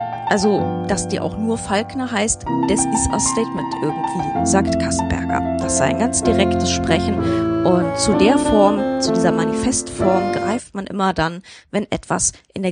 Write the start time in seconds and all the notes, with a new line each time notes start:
Already playing: A#2 D3 A3 F5 F#5 G5 A5
0.13 G5
0.27 A5
0.43 G5
0.58 G2 F3 B3
2.46 C3 E3 A#3 A#5
2.63 A5
2.78 G5
2.94 A5
3.10 A#5
3.26 C6
3.57 A#5
3.72 A5
3.89 G5
4.04 A5
4.19 G5
4.35 F2 E3 A3 F5
4.67 E5
4.99 A5
5.29 F5
5.45 E5
5.61 C5
5.76 E5
6.22 F1 F2 A3 F4 C5 E5
6.88 F4
7.16 A1 A2 A3 E4 G4 A#4
7.25 C#5
7.82 C#4
8.10 D2 D3 C4 F4 A4 D5
8.14 D4
8.45 D4
8.77 C4
9.03 C4 F4 A4 E5
9.07 A3
9.98 G1 G2 A#3 F4 G4 D5